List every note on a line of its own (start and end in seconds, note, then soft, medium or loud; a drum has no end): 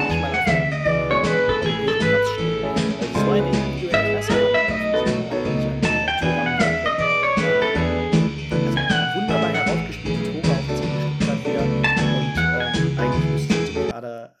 0.08 0.39 E2 loud
0.08 0.30 E3 soft
0.08 0.31 B3 medium
0.08 0.31 D4 medium
0.08 0.31 G#4 medium
0.08 0.33 G#5 medium
0.08 kick soft
0.08 ride medium
0.33 0.49 F#5 loud
0.33 snare soft
0.46 0.79 D2 medium
0.46 0.58 E3 medium
0.46 0.59 B3 medium
0.46 0.59 D4 medium
0.46 0.59 G#4 medium
0.46 0.72 E5 medium
0.46 kick soft
0.46 snare medium
0.46 hi-hat pedal medium
0.46 ride medium
0.71 0.87 D#5 medium
0.71 ride medium
0.85 1.18 C#2 medium
0.85 1.07 E3 medium
0.85 1.07 B3 medium
0.85 1.08 D4 medium
0.85 1.08 G#4 medium
0.85 1.10 D5 medium
0.85 kick soft
0.85 ride medium
1.10 1.59 G#3 medium
1.10 1.59 B3 medium
1.10 1.59 D4 medium
1.10 1.59 E4 medium
1.10 1.59 G#4 medium
1.10 1.24 C#5 medium
1.23 1.56 B1 medium
1.23 1.35 E3 medium
1.23 1.35 B3 medium
1.23 1.35 D4 medium
1.23 1.35 G#4 medium
1.23 1.49 B4 medium
1.23 kick soft
1.23 snare medium
1.23 hi-hat pedal medium
1.23 ride medium
1.48 1.62 A4 medium
1.48 kick medium
1.48 ride soft
1.61 1.92 A1 medium
1.61 1.84 C#3 medium
1.61 1.84 E3 medium
1.61 1.84 A3 medium
1.61 1.84 C#4 medium
1.61 1.84 G#4 medium
1.61 kick soft
1.61 ride medium
1.66 1.87 G#4 medium
1.87 2.00 A4 medium
1.87 snare soft
1.99 2.32 G#1 medium
1.99 2.12 C#3 medium
1.99 2.12 E3 medium
1.99 2.12 A3 medium
1.99 2.12 C#4 medium
1.99 2.12 G#4 medium
1.99 2.25 B4 medium
1.99 kick soft
1.99 snare medium
1.99 hi-hat pedal medium
1.99 ride medium
2.24 2.74 A4 medium
2.24 ride medium
2.38 2.71 A1 medium
2.38 2.60 C#3 medium
2.38 2.60 E3 medium
2.38 2.60 A3 medium
2.38 2.60 C#4 medium
2.38 2.61 G#4 medium
2.38 kick soft
2.38 ride medium
2.63 3.12 A3 medium
2.63 3.12 C#4 medium
2.63 3.12 E4 medium
2.63 3.12 G#4 medium
2.63 3.12 A4 medium
2.76 3.09 B1 medium
2.76 2.88 C#3 medium
2.76 2.88 E3 medium
2.76 2.88 A3 medium
2.76 2.88 C#4 medium
2.76 2.88 G#4 medium
2.76 kick soft
2.76 snare medium
2.76 hi-hat pedal medium
2.76 ride medium
2.89 snare soft
3.00 snare soft
3.00 ride soft
3.14 3.76 C#2 medium
3.14 3.37 C#3 medium
3.14 3.37 G#3 medium
3.14 3.37 B3 medium
3.14 3.37 C4 medium
3.14 3.37 D4 medium
3.14 3.37 E4 medium
3.14 3.37 F4 medium
3.14 3.37 G#4 medium
3.14 3.37 A4 medium
3.14 3.37 C5 medium
3.14 kick soft
3.14 ride medium
3.39 3.73 B3 medium
3.39 3.73 C#4 medium
3.39 3.73 E4 medium
3.39 3.73 G#4 medium
3.39 3.73 B4 medium
3.52 3.65 C#3 medium
3.52 3.65 G#3 medium
3.52 3.65 B3 medium
3.52 3.65 E4 medium
3.52 3.65 G#4 medium
3.52 kick soft
3.52 snare medium
3.52 hi-hat pedal medium
3.52 ride medium
3.77 ride medium
3.90 4.52 G#1 medium
3.90 4.13 C#3 medium
3.90 4.13 G#3 medium
3.90 4.14 B3 medium
3.90 4.14 E4 medium
3.90 4.14 G#4 medium
3.90 4.17 E5 medium
3.90 kick soft
3.90 ride medium
4.15 4.32 G#4 medium
4.29 4.41 C#3 medium
4.29 4.41 G#3 medium
4.29 4.41 B3 medium
4.29 4.42 E4 medium
4.29 4.42 G#4 medium
4.29 4.55 B4 medium
4.29 kick soft
4.29 snare medium
4.29 hi-hat pedal medium
4.29 ride medium
4.54 4.68 E5 loud
4.54 ride soft
4.67 4.99 B1 loud
4.67 4.89 B2 soft
4.67 4.90 F#3 medium
4.67 4.90 A3 medium
4.67 4.90 D#4 medium
4.67 4.90 F#4 medium
4.67 kick soft
4.67 ride medium
4.71 4.93 D#5 medium
4.93 5.06 B3 medium
4.93 5.05 D#4 medium
4.93 5.06 F#4 medium
4.93 5.05 A4 medium
4.93 5.02 A4 loud
4.93 5.06 B4 medium
5.05 5.39 B1 medium
5.05 5.18 B2 medium
5.05 5.18 F#3 medium
5.05 5.18 A3 medium
5.05 5.18 D#4 medium
5.05 5.18 F#4 medium
5.05 kick soft
5.05 snare medium
5.05 hi-hat pedal medium
5.05 ride medium
5.31 5.80 B3 medium
5.31 5.80 D#4 medium
5.31 5.80 F#4 medium
5.31 5.80 A4 medium
5.31 5.81 C#5 medium
5.31 ride medium
5.44 5.77 C#2 medium
5.44 5.67 B2 medium
5.44 5.67 F#3 medium
5.44 5.67 A3 medium
5.44 5.67 D#4 medium
5.44 5.67 F#4 medium
5.44 kick soft
5.44 ride medium
5.82 6.16 D#2 medium
5.82 5.94 B2 medium
5.82 5.95 F#3 medium
5.82 5.95 A3 medium
5.82 5.95 D#4 medium
5.82 5.95 F#4 medium
5.82 6.07 A5 medium
5.82 kick soft
5.82 snare medium
5.82 hi-hat pedal medium
5.82 ride medium
6.08 6.21 G5 medium
6.21 6.83 E2 medium
6.21 6.43 E3 medium
6.21 6.43 B3 medium
6.21 6.80 B3 medium
6.21 6.43 D4 medium
6.21 6.80 D4 medium
6.21 6.80 E4 medium
6.21 6.44 G#4 medium
6.21 6.80 G#4 medium
6.21 6.80 B4 medium
6.21 6.46 G#5 loud
6.21 kick soft
6.21 ride medium
6.46 6.62 F#5 loud
6.59 6.72 E3 medium
6.59 6.72 B3 medium
6.59 6.72 D4 medium
6.59 6.72 G#4 medium
6.59 6.85 E5 medium
6.59 kick soft
6.59 snare medium
6.59 hi-hat pedal medium
6.59 ride medium
6.84 6.99 D#5 medium
6.84 ride medium
6.98 7.59 B1 medium
6.98 7.20 E3 medium
6.98 7.20 B3 medium
6.98 7.20 D4 medium
6.98 7.21 G#4 medium
6.98 7.23 D5 medium
6.98 kick soft
6.98 ride medium
7.23 7.36 C#5 medium
7.36 7.48 E3 medium
7.36 7.48 B3 medium
7.36 7.48 D4 medium
7.36 7.49 G#4 medium
7.36 7.61 B4 medium
7.36 kick soft
7.36 snare medium
7.36 hi-hat pedal medium
7.36 ride medium
7.61 7.75 A4 medium
7.61 ride medium
7.75 8.06 E2 medium
7.75 7.97 E3 soft
7.75 7.97 A3 medium
7.75 7.97 B3 medium
7.75 7.97 D4 medium
7.75 7.97 E4 medium
7.75 8.14 G#4 medium
7.75 7.97 A4 medium
7.75 7.97 B4 medium
7.75 kick soft
7.75 ride medium
8.12 8.46 D2 medium
8.12 8.24 E3 medium
8.12 8.25 A3 medium
8.12 8.25 D4 medium
8.12 8.24 E4 medium
8.12 8.25 A4 medium
8.12 kick soft
8.12 snare medium
8.12 hi-hat pedal medium
8.12 ride medium
8.38 ride medium
8.50 8.84 C#2 medium
8.50 8.73 E3 medium
8.50 8.73 A3 medium
8.50 9.09 B3 medium
8.50 8.73 D4 medium
8.50 9.09 D4 medium
8.50 8.73 E4 medium
8.50 9.10 E4 medium
8.50 8.73 A4 medium
8.50 9.10 A4 medium
8.50 9.10 B4 medium
8.50 kick soft
8.50 ride medium
8.77 8.93 G#5 loud
8.89 9.22 B1 medium
8.89 9.01 E3 medium
8.89 9.01 A3 medium
8.89 9.01 D4 medium
8.89 9.02 E4 medium
8.89 9.02 A4 loud
8.89 9.30 F#5 medium
8.89 kick soft
8.89 snare medium
8.89 hi-hat pedal medium
8.89 ride medium
9.28 9.59 A1 medium
9.28 9.50 C#3 medium
9.28 9.50 E3 medium
9.28 9.50 A3 medium
9.28 9.50 C#4 medium
9.28 9.51 E4 medium
9.28 9.51 G#4 medium
9.28 9.51 A4 medium
9.28 9.53 E5 medium
9.28 kick soft
9.28 ride medium
9.41 snare soft
9.54 9.67 F#5 medium
9.54 snare soft
9.66 9.99 A1 medium
9.66 9.78 C#3 medium
9.66 9.79 E3 medium
9.66 9.79 A3 medium
9.66 9.79 C#4 medium
9.66 9.79 G#4 medium
9.66 kick soft
9.66 snare medium
9.66 hi-hat pedal medium
9.66 ride medium
9.91 ride medium
10.05 10.38 B1 medium
10.05 10.27 C#3 medium
10.05 10.27 E3 medium
10.05 10.27 A3 medium
10.05 10.27 C#4 medium
10.05 10.28 G#4 medium
10.05 kick soft
10.05 ride medium
10.43 10.76 C#2 medium
10.43 10.55 C#3 medium
10.43 10.55 E3 medium
10.43 10.55 A3 medium
10.43 10.55 C#4 medium
10.43 10.55 G#4 medium
10.43 kick soft
10.43 snare medium
10.43 hi-hat pedal medium
10.43 ride medium
10.68 10.80 A3 medium
10.68 10.81 B3 medium
10.68 10.81 D4 medium
10.68 10.81 F#4 medium
10.68 10.81 A4 medium
10.68 ride medium
10.82 11.12 D2 medium
10.82 11.04 D3 medium
10.82 11.04 F#3 medium
10.82 11.04 A3 medium
10.82 11.04 D4 medium
10.82 11.05 F#4 medium
10.82 11.05 B4 medium
10.82 kick soft
10.82 ride medium
11.20 11.53 B1 medium
11.20 11.32 D3 medium
11.20 11.32 F#3 medium
11.20 11.32 A3 medium
11.20 11.32 D4 medium
11.20 11.32 F#4 medium
11.20 11.33 B4 medium
11.20 kick soft
11.20 snare medium
11.20 hi-hat pedal medium
11.20 ride medium
11.44 11.94 A3 medium
11.44 11.94 B3 medium
11.44 11.94 D4 medium
11.44 11.95 F#4 medium
11.44 11.95 A4 medium
11.44 ride medium
11.58 11.91 C#2 medium
11.58 11.81 D3 medium
11.58 11.81 F#3 medium
11.58 11.81 A3 medium
11.58 11.81 D4 medium
11.58 11.81 F#4 medium
11.58 11.81 B4 medium
11.58 kick soft
11.58 ride medium
11.84 11.97 A5 loud
11.96 12.29 D2 medium
11.96 12.09 D3 medium
11.96 12.09 F#3 medium
11.96 12.19 A3 medium
11.96 12.09 A3 medium
11.96 12.19 B3 medium
11.96 12.19 D4 medium
11.96 12.09 D4 medium
11.96 12.19 F#4 medium
11.96 12.09 F#4 medium
11.96 12.19 A4 medium
11.96 12.09 B4 medium
11.96 12.34 G#5 medium
11.96 kick soft
11.96 snare medium
11.96 hi-hat pedal medium
11.96 ride medium
12.21 ride soft
12.34 12.66 E2 medium
12.34 12.57 E3 medium
12.34 12.58 B3 medium
12.34 12.58 E4 medium
12.34 12.58 G#4 medium
12.34 12.60 F#5 medium
12.34 kick soft
12.34 ride medium
12.60 12.74 G#5 loud
12.73 13.06 C#2 medium
12.73 12.86 E3 medium
12.73 12.86 B3 medium
12.73 12.86 E4 medium
12.73 12.86 G#4 medium
12.73 kick soft
12.73 snare medium
12.73 hi-hat pedal medium
12.73 ride medium
12.98 13.11 G#3 medium
12.98 13.11 B3 medium
12.98 13.11 E4 medium
12.98 13.11 G#4 medium
12.98 13.11 B4 medium
12.98 ride medium
13.11 13.45 D2 medium
13.11 13.35 E3 soft
13.11 13.35 B3 medium
13.11 13.35 E4 medium
13.11 13.35 G#4 medium
13.11 kick soft
13.11 ride medium
13.50 13.83 E2 medium
13.50 13.62 E3 medium
13.50 13.63 B3 medium
13.50 13.63 E4 medium
13.50 13.63 G#4 medium
13.50 kick soft
13.50 snare medium
13.50 hi-hat pedal medium
13.50 ride medium
13.74 13.91 A3 medium
13.74 13.91 C#4 medium
13.74 13.91 F#4 medium
13.74 13.91 G#4 medium
13.74 13.91 A4 medium
13.74 ride soft